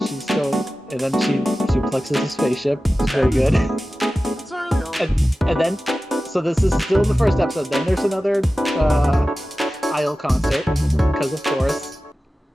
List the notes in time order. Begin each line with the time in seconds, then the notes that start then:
0.06 open hi-hat
0.20 closed hi-hat
0.29 G3 A3 B3 D4 F#4, clap
0.44 open hi-hat
0.53 G3 A3 B3 D4 F#4, open hi-hat
0.67 cross-stick, closed hi-hat
0.90 closed hi-hat
0.99 cross-stick, open hi-hat
1.13 G3 A3 B3 D4 F#4, closed hi-hat
1.23 clap
1.46 G3 A3 B3 D4 F#4, open hi-hat
1.60 G3 A3 B3 D4 F#4, closed hi-hat
1.69 A1 A3 B3 C#4 E4 G#4, kick
1.83 A3 B3 C#4 E4 G#4
1.92 open hi-hat
2.06 closed hi-hat
2.15 A3 B3 C#4 E4 G#4, clap
2.30 closed hi-hat
2.39 A3 B3 C#4 E4 G#4, open hi-hat
2.53 closed hi-hat
2.85 E1, kick, open hi-hat
2.99 E1 A3 B3 C#4 E4 G#4, closed hi-hat
3.09 clap
3.23 A1 A3 B3 C#4 E4 G#4, kick
3.32 open hi-hat
3.46 closed hi-hat
3.55 A1 A3 B3 C#4 E4 G#4, kick
3.69 A3 B3 C#4 E4 G#4
3.78 open hi-hat
3.93 closed hi-hat
4.01 A3 B3 C#4 E4 G#4, clap
4.16 kick, open hi-hat
4.25 A3 B3 C#4 E4 G#4, open hi-hat
4.39 closed hi-hat
4.71 A3 B3 C#4 E4 G#4, kick, open hi-hat
4.86 closed hi-hat
4.95 clap
5.09 E1
5.18 C2, open hi-hat
5.32 closed hi-hat
5.41 C2 C4 D4 E4 G4 B4, kick
5.55 C4 D4 E4 G4 B4
5.64 open hi-hat
5.79 closed hi-hat
5.88 C4 D4 E4 G4 B4, clap
6.02 closed hi-hat
6.11 C4 D4 E4 G4 B4, open hi-hat
6.25 closed hi-hat
6.57 G1, kick, open hi-hat
6.72 G1 C4 D4 E4 G4 B4, closed hi-hat
6.81 clap
6.95 C2 C4 D4 E4 G4 B4, kick
7.04 open hi-hat
7.18 closed hi-hat
7.27 C2 C4 D4 E4 G4 B4, kick
7.41 C4 D4 E4 G4 B4
7.51 open hi-hat
7.65 closed hi-hat
7.74 C4 D4 E4 G4 B4, clap
7.88 kick, open hi-hat
7.97 C4 D4 E4 G4 B4, open hi-hat
8.11 closed hi-hat
8.35 closed hi-hat
8.43 kick, cross-stick, open hi-hat
8.58 C4 D4 E4 G4 B4, closed hi-hat
8.67 clap
8.81 G1
8.90 C2 C4 D4 E4 G4 B4, open hi-hat
9.04 E2 C4 D4 E4 G4 B4, closed hi-hat
9.13 D2 D4 E4 F#4 A4 C#5, kick, tambourine
9.27 D4 E4 F#4 A4 C#5
9.36 open hi-hat, tambourine
9.51 closed hi-hat, tambourine
9.60 D4 E4 F#4 A4 C#5, clap, tambourine
9.74 closed hi-hat
9.83 D4 E4 F#4 A4 C#5, open hi-hat, tambourine
9.97 closed hi-hat, tambourine
10.06 tambourine
10.29 A1, kick, open hi-hat, tambourine
10.44 A1 D4 E4 F#4 A4 C#5, closed hi-hat, tambourine
10.53 clap, tambourine
10.67 D2 D4 E4 F#4 A4 C#5, kick
10.76 open hi-hat, tambourine
10.90 closed hi-hat, tambourine
10.99 D2 D4 E4 F#4 A4 C#5, kick, tambourine
11.13 D4 E4 F#4 A4 C#5
11.23 open hi-hat, tambourine
11.37 closed hi-hat, tambourine
11.46 D4 E4 F#4 A4 C#5, clap, tambourine
11.60 kick, open hi-hat
11.69 D4 E4 F#4 A4 C#5, open hi-hat, tambourine
11.83 closed hi-hat, tambourine
11.92 tambourine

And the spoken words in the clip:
She's still, and then she suplexes a spaceship. It's very good. That's really awesome. and then so this is still in the first episode then there's another uh idol concert because of course